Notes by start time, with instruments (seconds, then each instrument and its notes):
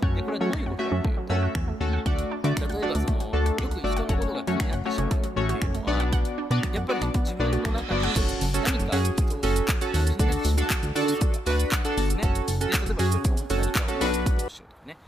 0.02 analog synth bass F#2, synth keys A3 C#4 F#4 C#5, synth arpeggio sound F#5, kick
0.28 synth arpeggio sound C#4
0.40 analog synth bass F#3, synth keys A3 C#4 F#4 C#5, synth arpeggio sound A3
0.53 synth arpeggio sound F#3, finger snap, kick
0.66 analog synth bass F#2, synth arpeggio sound F#5
0.78 synth keys A3 C#4 F#4 E5, synth arpeggio sound F#4
0.92 analog synth bass F#2, synth arpeggio sound C#4
1.04 synth arpeggio sound A3, kick
1.17 synth arpeggio sound F#3
1.29 analog synth bass F#2, synth keys A3 C#4 F#4 E5
1.43 synth arpeggio sound F#4
1.55 analog synth bass E2, synth arpeggio sound C#4, finger snap, kick
1.68 synth arpeggio sound A3
1.80 analog synth bass D#2, synth keys A3 C#4 F#4 A4
1.93 synth arpeggio sound F#5
2.06 analog synth bass D2, synth keys A3 D4 F#4 D5, synth arpeggio sound F#5, kick, closed hi-hat
2.19 closed hi-hat
2.31 synth arpeggio sound D4
2.44 analog synth bass D3, synth keys A3 D4 F#4 D5, synth arpeggio sound A3, closed hi-hat
2.57 synth arpeggio sound F#3, finger snap, kick, closed hi-hat
2.69 analog synth bass D2, synth arpeggio sound F#5, closed hi-hat
2.82 synth keys A3 D4 F#4 D5, synth arpeggio sound F#4
2.95 analog synth bass D2, synth arpeggio sound D4, closed hi-hat
3.08 synth arpeggio sound A3, kick, closed hi-hat
3.20 synth arpeggio sound F#3, closed hi-hat
3.33 analog synth bass D2, synth keys A3 D4 F#4 A4 A5
3.46 synth arpeggio sound F#4, closed hi-hat
3.58 analog synth bass C#2, synth arpeggio sound D4, synth keys F#5, finger snap, kick, closed hi-hat
3.71 synth arpeggio sound A3, closed hi-hat
3.84 analog synth bass G1, synth keys A3 D4 F#4 D5 E5
3.96 synth arpeggio sound F#5, closed hi-hat
4.09 analog synth bass F#1, synth keys A3 C#4 F#4 C#5, synth arpeggio sound F#5, kick, closed hi-hat
4.22 closed hi-hat
4.35 synth arpeggio sound C#4
4.47 analog synth bass F#2, synth keys A3 C#4 F#4 C#5, synth arpeggio sound A3, closed hi-hat
4.60 synth arpeggio sound F#3, finger snap, kick, closed hi-hat
4.73 analog synth bass F#1, synth arpeggio sound F#5, closed hi-hat
4.85 synth keys A3 C#4 F#4 C#5, synth arpeggio sound F#4
4.98 analog synth bass F#1, synth arpeggio sound C#4, closed hi-hat
5.11 synth arpeggio sound A3, kick, closed hi-hat
5.24 synth arpeggio sound F#3, closed hi-hat
5.36 analog synth bass A1, synth keys A3 C#4 F#4 C#5
5.49 synth arpeggio sound F#4, closed hi-hat
5.62 analog synth bass F#1, synth arpeggio sound C#4, finger snap, kick, closed hi-hat
5.74 synth arpeggio sound A3, closed hi-hat
5.87 analog synth bass B1, synth keys B3 D4 F#4 D5
6.00 synth arpeggio sound F#5, closed hi-hat
6.13 synth arpeggio sound F#5, kick, closed hi-hat
6.25 closed hi-hat
6.38 synth arpeggio sound D4
6.51 analog synth bass B2, synth keys B3 D4 F#4 D5, synth arpeggio sound B3, closed hi-hat
6.63 synth arpeggio sound F#3, finger snap, kick, closed hi-hat
6.76 analog synth bass F#2, synth arpeggio sound F#5, closed hi-hat
6.89 synth keys B3 D4 F#4 D5, synth arpeggio sound F#4
7.02 analog synth bass B1, synth arpeggio sound D4, finger snap, closed hi-hat
7.14 synth arpeggio sound B3, kick, closed hi-hat, reverse cymbal
7.27 synth arpeggio sound F#3, closed hi-hat
7.40 analog synth bass B1, synth keys B3 D4 F#4 D5
7.53 synth arpeggio sound F#4, closed hi-hat
7.65 analog synth bass B1, synth arpeggio sound D4, finger snap, kick, closed hi-hat
7.78 synth arpeggio sound B3, closed hi-hat
7.90 analog synth bass G1, synth keys B3 D4 F#4 D5
8.03 synth arpeggio sound F#5, closed hi-hat
8.16 analog synth bass F#1, synth keys C#4 F#4 A4, kick, closed hi-hat, crash, impact, shaker
8.29 closed hi-hat, shaker
8.41 analog synth bass F#1, open hi-hat, shaker
8.54 synth keys C#4 F#4 A4, closed hi-hat, shaker
8.67 kick, clap, closed hi-hat, shaker
8.80 analog synth bass F#1, closed hi-hat, shaker
8.92 analog synth bass F#2, synth keys C#4 F#4 G#4, open hi-hat, shaker
9.05 closed hi-hat, shaker
9.18 kick, closed hi-hat, shaker
9.30 closed hi-hat, shaker
9.43 analog synth bass F#1, synth keys C#4 F#4 A4, open hi-hat, shaker
9.56 closed hi-hat, shaker
9.68 kick, clap, closed hi-hat, shaker
9.81 synth keys C#4 F#4 A4, closed hi-hat, shaker
9.94 analog synth bass D#2, open hi-hat, shaker
10.07 closed hi-hat, shaker
10.19 analog synth bass D2, synth keys D4 F#4 A4, kick, closed hi-hat, shaker
10.32 closed hi-hat, shaker
10.45 analog synth bass D2, open hi-hat, shaker
10.57 synth keys D4 F#4 A4, closed hi-hat, shaker
10.70 kick, clap, closed hi-hat, shaker
10.83 analog synth bass D2, closed hi-hat, shaker
10.95 analog synth bass D3, synth keys D4 F#4 A4, open hi-hat, shaker
11.08 closed hi-hat, shaker
11.21 kick, closed hi-hat, shaker
11.34 closed hi-hat, shaker
11.46 analog synth bass D2, synth keys D4 F#4 B4, open hi-hat, shaker
11.60 closed hi-hat, shaker
11.72 synth keys F#5, kick, clap, closed hi-hat, shaker
11.84 synth keys D4 F#4 A4, closed hi-hat, shaker
11.97 analog synth bass G1, synth keys A5, open hi-hat, shaker
12.10 closed hi-hat, shaker
12.23 analog synth bass F#1, synth keys C#4 F#4 A4, kick, closed hi-hat, shaker
12.35 closed hi-hat, shaker
12.48 analog synth bass F#1, open hi-hat, shaker
12.61 synth keys C#4 F#4 A4, closed hi-hat, shaker
12.74 kick, clap, closed hi-hat, shaker
12.86 analog synth bass F#1, closed hi-hat, shaker
12.99 analog synth bass F#2, synth keys C#4 F#4 G#4, open hi-hat, shaker
13.12 closed hi-hat, shaker
13.25 kick, closed hi-hat, shaker
13.37 closed hi-hat, shaker
13.50 analog synth bass F#1, synth keys C#4 F#4 A4, open hi-hat, shaker
13.63 closed hi-hat, shaker
13.75 kick, clap, closed hi-hat, shaker
13.88 synth keys C#4 F#4 A4, closed hi-hat, shaker
14.01 analog synth bass B1, synth keys D4 F#4 B4, open hi-hat, shaker
14.14 closed hi-hat, shaker
14.26 kick, closed hi-hat, shaker
14.39 closed hi-hat, shaker